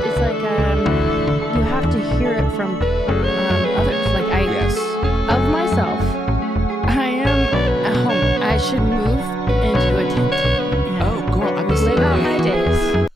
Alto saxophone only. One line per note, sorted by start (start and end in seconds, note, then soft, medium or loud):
0.00 0.33 B4 medium
0.32 0.59 A4 medium
0.59 1.66 A4 medium
2.82 3.11 B4 medium
3.09 3.25 A4 medium
3.23 3.66 C#5 loud
3.65 3.93 B4 loud
3.92 4.22 C#5 medium
4.20 4.36 A4 medium
4.34 4.75 G#4 medium
4.76 5.01 A4 medium
5.04 6.11 A4 medium
7.27 7.55 C#5 loud
7.54 7.69 D5 loud
7.68 8.09 B4 medium
8.09 8.39 C#5 medium
8.37 8.64 B4 medium
9.49 9.78 B4 medium
9.76 9.91 C#5 loud
9.90 10.31 B4 medium
10.31 10.61 C#5 loud
10.59 10.87 B4 medium
11.71 12.00 A4 medium
11.99 12.14 B4 loud
12.13 12.55 F#4 medium
12.54 13.08 G#4 loud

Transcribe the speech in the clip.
To, it's like um, you have to hear it from um others. Like I Yes. of myself, I am a home. I should move into a tent and Oh, girl, I'm the same live out my days